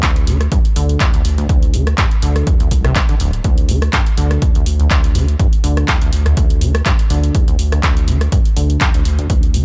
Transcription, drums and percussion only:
0.03 kick loud
0.03 clap loud
0.03 closed hi-hat medium
0.16 closed hi-hat soft
0.27 open hi-hat loud
0.41 cross-stick medium
0.41 closed hi-hat soft
0.52 kick loud
0.52 closed hi-hat medium
0.65 closed hi-hat soft
0.76 open hi-hat loud
0.89 closed hi-hat soft
1.00 kick loud
1.00 clap loud
1.00 closed hi-hat medium
1.14 closed hi-hat soft
1.25 open hi-hat loud
1.38 closed hi-hat soft
1.49 kick loud
1.49 closed hi-hat medium
1.63 closed hi-hat soft
1.74 open hi-hat loud
1.87 cross-stick medium
1.87 closed hi-hat soft
1.98 kick loud
1.98 clap loud
1.98 closed hi-hat medium
2.11 closed hi-hat soft
2.22 open hi-hat loud
2.36 cross-stick medium
2.36 closed hi-hat soft
2.47 kick loud
2.47 closed hi-hat medium
2.60 closed hi-hat soft
2.71 kick medium
2.71 open hi-hat loud
2.85 cross-stick medium
2.85 closed hi-hat soft
2.95 kick loud
2.95 clap loud
2.95 closed hi-hat medium
3.09 closed hi-hat soft
3.20 open hi-hat loud
3.33 closed hi-hat soft
3.44 kick loud
3.44 closed hi-hat medium
3.58 closed hi-hat soft
3.69 open hi-hat loud
3.82 cross-stick medium
3.82 closed hi-hat soft
3.93 kick loud
3.93 clap loud
3.93 closed hi-hat medium
4.06 closed hi-hat soft
4.17 open hi-hat loud
4.31 cross-stick medium
4.31 closed hi-hat soft
4.42 kick loud
4.42 closed hi-hat medium
4.55 closed hi-hat soft
4.66 open hi-hat loud
4.80 closed hi-hat soft
4.90 kick loud
4.90 clap loud
4.90 closed hi-hat medium
5.04 closed hi-hat soft
5.15 open hi-hat loud
5.28 closed hi-hat soft
5.39 kick loud
5.39 closed hi-hat medium
5.53 closed hi-hat soft
5.64 open hi-hat loud
5.77 cross-stick medium
5.77 closed hi-hat soft
5.88 kick loud
5.88 clap loud
5.88 closed hi-hat medium
6.02 closed hi-hat soft
6.13 open hi-hat loud
6.26 cross-stick medium
6.26 closed hi-hat soft
6.37 kick loud
6.37 closed hi-hat medium
6.50 closed hi-hat soft
6.61 open hi-hat loud
6.75 cross-stick medium
6.75 closed hi-hat soft
6.86 kick loud
6.86 clap loud
6.86 closed hi-hat medium
6.99 closed hi-hat soft
7.10 open hi-hat loud
7.24 closed hi-hat soft
7.35 kick loud
7.35 closed hi-hat medium
7.48 closed hi-hat soft
7.59 open hi-hat loud
7.72 cross-stick medium
7.72 closed hi-hat soft
7.83 kick loud
7.83 clap loud
7.83 closed hi-hat medium
7.97 closed hi-hat soft
8.08 open hi-hat loud
8.21 cross-stick medium
8.21 closed hi-hat soft
8.32 kick loud
8.32 closed hi-hat medium
8.45 closed hi-hat soft
8.57 open hi-hat loud
8.70 closed hi-hat soft
8.81 kick loud
8.81 clap loud
8.81 closed hi-hat medium
8.94 closed hi-hat soft
9.05 open hi-hat loud
9.19 closed hi-hat soft
9.30 kick loud
9.30 closed hi-hat medium
9.43 closed hi-hat soft
9.54 open hi-hat loud

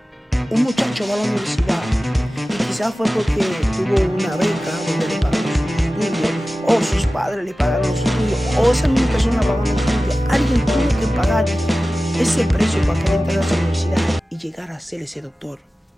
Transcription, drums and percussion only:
0.33 kick medium
0.33 closed hi-hat medium
0.56 closed hi-hat medium
0.68 closed hi-hat soft
0.78 snare loud
0.78 closed hi-hat medium
0.90 snare soft
1.01 open hi-hat medium
1.24 closed hi-hat medium
1.36 snare soft
1.46 closed hi-hat medium
1.58 kick medium
1.69 snare loud
1.69 closed hi-hat medium
1.81 snare soft
1.92 kick medium
1.92 closed hi-hat medium
2.04 closed hi-hat soft
2.15 kick loud
2.15 closed hi-hat medium
2.38 closed hi-hat medium
2.49 snare soft
2.59 snare loud
2.59 closed hi-hat medium
2.83 closed hi-hat medium
3.05 snare loud
3.05 closed hi-hat medium
3.18 snare soft
3.28 kick medium
3.28 closed hi-hat medium
3.40 snare medium
3.40 closed hi-hat medium
3.51 snare soft
3.63 kick medium
3.63 closed hi-hat medium
3.73 closed hi-hat medium
3.96 kick loud
3.96 closed hi-hat medium
4.20 closed hi-hat medium
4.32 closed hi-hat soft
4.41 snare loud
4.41 closed hi-hat medium
4.54 snare soft
4.64 open hi-hat medium
4.88 closed hi-hat medium
4.99 snare soft
5.10 closed hi-hat medium
5.22 kick medium
5.33 snare loud
5.33 closed hi-hat medium
5.45 snare soft
5.55 kick medium
5.55 closed hi-hat medium
5.68 closed hi-hat soft
5.79 kick loud
5.79 closed hi-hat medium
6.01 closed hi-hat medium
6.13 snare soft
6.24 snare loud
6.24 closed hi-hat medium
6.47 closed hi-hat medium
6.69 snare medium
6.69 closed hi-hat medium
6.81 snare loud
6.81 closed hi-hat medium
6.92 kick medium
6.92 closed hi-hat medium
7.04 kick loud
7.60 kick medium
7.60 closed hi-hat medium
7.83 closed hi-hat medium
7.96 closed hi-hat soft
8.06 snare loud
8.06 closed hi-hat medium
8.18 snare soft
8.28 open hi-hat medium
8.52 closed hi-hat medium
8.63 snare soft
8.74 closed hi-hat medium
8.85 kick medium
8.96 snare loud
8.96 closed hi-hat medium
9.09 snare soft
9.19 kick medium
9.19 closed hi-hat medium
9.31 closed hi-hat soft
9.42 kick loud
9.42 closed hi-hat medium
9.65 closed hi-hat medium
9.76 snare soft
9.87 snare loud
9.87 closed hi-hat medium
10.11 closed hi-hat medium
10.33 snare loud
10.33 closed hi-hat medium
10.45 snare soft
10.56 kick medium
10.56 closed hi-hat medium
10.67 snare loud
10.67 closed hi-hat medium
10.78 snare medium
10.90 kick medium
10.90 closed hi-hat medium
11.01 closed hi-hat medium
11.23 kick loud
11.23 closed hi-hat medium
11.47 closed hi-hat medium
11.58 closed hi-hat soft
11.69 snare loud
11.69 closed hi-hat medium
11.82 snare soft
11.92 open hi-hat medium
12.14 closed hi-hat medium
12.26 snare soft
12.37 closed hi-hat medium
12.50 kick medium
12.60 snare loud
12.60 closed hi-hat medium
12.73 snare soft
12.83 kick loud
12.83 closed hi-hat medium
12.95 closed hi-hat soft
13.06 kick loud
13.06 closed hi-hat medium
13.30 closed hi-hat medium
13.41 snare medium
13.51 snare loud
13.51 closed hi-hat medium
13.74 closed hi-hat medium
13.97 snare loud
13.97 closed hi-hat medium
14.08 snare loud
14.08 closed hi-hat medium

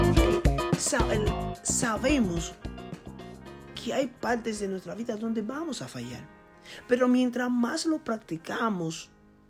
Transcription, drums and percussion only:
0.03 closed hi-hat medium
0.03 shaker medium
0.17 kick loud
0.17 closed hi-hat loud
0.17 shaker loud
0.31 snare soft
0.31 closed hi-hat soft
0.31 shaker medium
0.45 kick loud
0.45 closed hi-hat medium
0.45 shaker soft
0.58 closed hi-hat medium
0.58 shaker medium
0.73 snare loud
0.73 shaker medium
0.86 closed hi-hat soft
0.86 shaker medium
0.99 kick loud
0.99 open hi-hat medium
0.99 shaker medium
1.14 closed hi-hat medium
1.14 shaker medium
1.26 kick loud
1.26 closed hi-hat loud
1.26 shaker medium
1.40 closed hi-hat soft
1.40 shaker medium
1.55 closed hi-hat medium
1.55 shaker medium
1.69 closed hi-hat medium
1.69 shaker medium
1.82 snare loud
1.82 shaker medium
1.97 closed hi-hat soft
1.97 shaker medium
2.09 kick loud
2.09 closed hi-hat medium
2.09 shaker medium
2.24 closed hi-hat medium
2.24 shaker medium
2.37 kick medium
2.37 closed hi-hat medium
2.37 shaker medium
2.50 snare soft
2.50 closed hi-hat soft
2.50 shaker medium
2.65 kick loud
2.65 closed hi-hat medium
2.65 shaker soft
2.78 closed hi-hat soft
2.78 shaker medium
2.92 snare loud
2.92 shaker medium
3.06 closed hi-hat soft
3.06 shaker medium
3.20 open hi-hat medium
3.20 shaker medium
3.34 closed hi-hat medium
3.34 shaker medium
3.46 closed hi-hat loud
3.46 shaker medium
3.61 closed hi-hat soft
3.61 shaker medium
3.75 closed hi-hat medium
3.75 shaker medium
3.89 closed hi-hat medium
3.89 shaker medium
4.02 snare loud
4.02 shaker medium
4.17 closed hi-hat soft
4.17 shaker medium
4.29 kick loud
4.29 closed hi-hat medium
4.29 shaker medium
4.43 closed hi-hat soft
4.43 shaker medium
4.57 kick loud
4.57 snare medium
4.57 shaker medium
4.71 snare medium
4.71 shaker medium
4.84 shaker soft
4.98 snare medium
4.98 shaker medium
5.12 snare loud
5.12 shaker medium
5.27 shaker medium
5.40 snare loud
5.40 shaker medium
5.53 snare medium
5.53 shaker medium

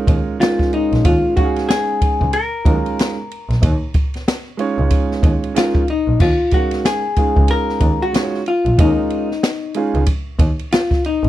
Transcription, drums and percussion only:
0.07 kick medium
0.07 ride medium
0.41 snare loud
0.41 hi-hat pedal medium
0.41 ride medium
0.59 kick medium
0.59 snare soft
0.73 ride soft
0.92 snare soft
0.92 ride soft
1.05 kick loud
1.05 ride medium
1.37 kick medium
1.37 ride soft
1.56 snare soft
1.56 ride soft
1.70 snare loud
1.70 hi-hat pedal medium
1.70 ride medium
2.02 kick medium
2.02 ride medium
2.21 kick medium
2.33 ride medium
2.65 kick medium
2.65 ride medium
2.86 ride soft
2.99 snare loud
2.99 hi-hat pedal soft
2.99 ride medium
3.31 ride medium
3.50 snare soft
3.50 ride soft
3.63 kick loud
3.63 ride medium
3.94 kick medium
3.94 ride medium
4.14 snare soft
4.14 ride soft
4.28 snare loud
4.28 hi-hat pedal medium
4.28 ride medium
4.59 ride medium
4.90 kick medium
4.90 ride medium
5.11 snare soft
5.23 kick medium
5.23 ride medium
5.44 ride soft
5.56 snare loud
5.56 hi-hat pedal medium
5.56 ride medium
5.75 kick medium
5.88 ride soft
6.20 kick loud
6.20 crash medium
6.51 kick medium
6.51 ride medium
6.71 snare soft
6.71 ride soft
6.85 snare loud
6.85 hi-hat pedal medium
6.85 ride medium
7.16 kick medium
7.16 ride medium
7.36 kick medium
7.48 ride medium
7.69 snare soft
7.80 kick medium
7.80 ride medium
8.14 snare loud
8.14 hi-hat pedal soft
8.14 ride medium
8.34 snare soft
8.46 ride medium
8.66 ride soft
8.78 kick loud
8.78 ride medium
9.10 ride soft
9.31 snare soft
9.43 snare loud
9.43 hi-hat pedal medium
9.43 ride medium
9.74 ride medium
9.95 ride soft
10.06 kick medium
10.06 ride medium
10.39 kick medium
10.39 ride medium
10.59 ride soft
10.72 snare loud
10.72 hi-hat pedal medium
10.72 ride medium
10.91 kick medium
10.91 snare soft
11.04 ride medium
11.24 ride soft

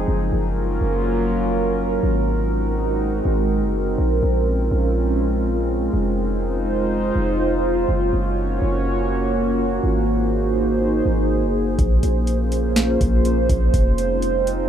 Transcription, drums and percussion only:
11.79 kick loud
11.79 closed hi-hat medium
12.03 closed hi-hat medium
12.27 closed hi-hat medium
12.52 closed hi-hat medium
12.76 snare loud
12.76 closed hi-hat medium
13.01 kick loud
13.01 closed hi-hat medium
13.25 closed hi-hat medium
13.49 kick medium
13.49 closed hi-hat medium
13.74 kick loud
13.74 closed hi-hat medium
13.98 closed hi-hat medium
14.22 closed hi-hat medium
14.47 closed hi-hat medium

